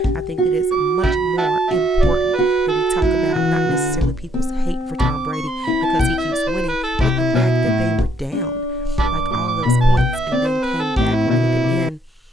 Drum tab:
BD |o--o--o--o--|o--o--o--o--|o--o--o--o--|